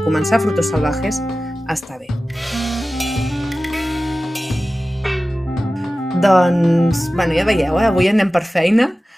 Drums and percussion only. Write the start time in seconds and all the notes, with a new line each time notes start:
0.23 riq
0.75 riq, darbuka dum
1.03 riq, darbuka tek
1.29 riq, darbuka tek
1.55 riq, darbuka ka
1.83 riq, darbuka tek
2.09 riq, darbuka dum
2.63 riq
2.90 riq, darbuka ka
3.16 riq, darbuka dum
3.43 riq, darbuka tek
3.70 riq, darbuka tek
3.97 riq
4.23 riq, darbuka tek
4.50 riq, darbuka dum
4.64 riq
5.03 riq
5.30 riq, darbuka ka
5.57 riq, darbuka dum
5.84 riq, darbuka tek
6.11 riq, darbuka tek
6.37 riq, darbuka ka
6.64 riq, darbuka tek
6.90 riq, darbuka dum
7.04 riq
7.45 riq
7.71 riq, darbuka ka
7.98 riq, darbuka dum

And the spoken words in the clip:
començar Frutos Salvajes està bé. Doncs, bueno, ja veieu, eh? avui anem per feina